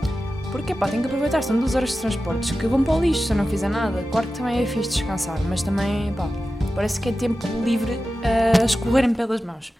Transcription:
Already playing: steel-string acoustic guitar C4 F4, string section A5 D6
0.01 fingered electric bass G1, grand piano G3, steel-string acoustic guitar G3 A4, string section G4 G5, kick, floor tom, tambourine
0.44 grand piano G3, steel-string acoustic guitar G4, tambourine
0.64 floor tom, tambourine
0.84 grand piano G3, nylon-string guitar D4, steel-string acoustic guitar A4, snare, tambourine
0.88 nylon-string guitar D5
1.07 nylon-string guitar C4 C5
1.25 grand piano G3, steel-string acoustic guitar G4, floor tom, tambourine
1.47 nylon-string guitar A#3 A#4, tambourine
1.66 grand piano G3, nylon-string guitar A3 A4, kick, floor tom, tambourine
2.07 fingered electric bass A#1, grand piano G3, nylon-string guitar A3 A4, steel-string acoustic guitar G4, tambourine
2.29 nylon-string guitar A#3 A#4, floor tom
2.48 fingered electric bass G1, grand piano G3, steel-string acoustic guitar D4, snare, tambourine
2.69 floor tom
2.89 fingered electric bass C2, grand piano G3, nylon-string guitar G3 G4, steel-string acoustic guitar G4, kick, floor tom, tambourine
3.10 nylon-string guitar A#3 A#4, tambourine
3.30 fingered electric bass D2, steel-string acoustic guitar D3 A4, grand piano D3, nylon-string guitar A3 A4, string section C5 F5, kick, floor tom, tambourine
3.52 tambourine
3.72 grand piano D3, nylon-string guitar A#3 A#4, steel-string acoustic guitar F4, tambourine
3.92 floor tom
3.96 nylon-string guitar C4 C5
4.13 grand piano D3, nylon-string guitar A3 A4, steel-string acoustic guitar A4, snare, tambourine
4.53 grand piano D3, nylon-string guitar C4 C5, steel-string acoustic guitar F4, floor tom, tambourine
4.75 nylon-string guitar A#3 A#4, tambourine
4.95 grand piano D3, nylon-string guitar A3 A4, steel-string acoustic guitar A4, kick, floor tom, tambourine
5.36 fingered electric bass F2, grand piano D3, steel-string acoustic guitar F4, kick, tambourine
5.58 floor tom
5.78 fingered electric bass D2, grand piano D3, steel-string acoustic guitar C4, snare, tambourine
5.99 floor tom
6.19 fingered electric bass F1, grand piano D3, steel-string acoustic guitar F4, floor tom, tambourine
6.60 fingered electric bass G1, steel-string acoustic guitar G3 A4, grand piano G3, string section G4 G5 A5 D6, kick, floor tom, tambourine
6.80 tambourine
7.01 grand piano G3, steel-string acoustic guitar G4, tambourine
7.42 grand piano G3, nylon-string guitar D4 D5, steel-string acoustic guitar A4, snare, tambourine
7.63 nylon-string guitar C4 C5
7.83 grand piano G3, steel-string acoustic guitar G4, floor tom, tambourine
8.05 nylon-string guitar A#3 A#4
8.24 grand piano G3, nylon-string guitar A3 A4, kick, floor tom, tambourine
8.66 fingered electric bass A#1, grand piano G3, nylon-string guitar A3 A4, steel-string acoustic guitar G4, tambourine
8.86 nylon-string guitar A#3 A#4, floor tom

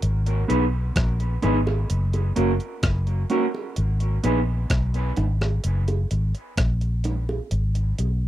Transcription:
0.02 fingered electric bass G#1, closed hi-hat
0.26 closed hi-hat
0.48 fingered electric bass B1, clean electric guitar B3 D#4 G#4 B4, closed hi-hat
0.96 fingered electric bass A#1, kick, cross-stick, closed hi-hat
1.20 closed hi-hat
1.42 fingered electric bass G#1, clean electric guitar B3 D#4 G#4 B4, closed hi-hat, low bongo
1.66 muted clean electric guitar stroke, high bongo
1.90 fingered electric bass F#1, closed hi-hat
2.13 closed hi-hat, high bongo
2.36 fingered electric bass F#1, clean electric guitar A#3 C#4 F#4 A#4, closed hi-hat
2.60 closed hi-hat
2.83 fingered electric bass F#1, kick, cross-stick, closed hi-hat
3.07 closed hi-hat
3.30 clean electric guitar A#3 C#4 F#4 A#4, closed hi-hat, low bongo
3.54 high bongo
3.76 fingered electric bass G#1, closed hi-hat
4.00 closed hi-hat
4.23 fingered electric bass A#1, clean electric guitar B3 D#4 G#4 B4, closed hi-hat
4.70 fingered electric bass B1, kick, cross-stick, closed hi-hat
4.94 closed hi-hat
5.17 fingered electric bass G#1, closed hi-hat, low bongo
5.41 cross-stick, high bongo
5.64 fingered electric bass F#1, closed hi-hat
5.88 closed hi-hat, high bongo
6.11 fingered electric bass G#1, closed hi-hat
6.35 closed hi-hat
6.57 fingered electric bass A#1, kick, cross-stick, closed hi-hat
6.81 closed hi-hat
7.04 closed hi-hat, low bongo
7.29 high bongo
7.51 fingered electric bass G#1, closed hi-hat
7.75 closed hi-hat
7.98 fingered electric bass B1, closed hi-hat

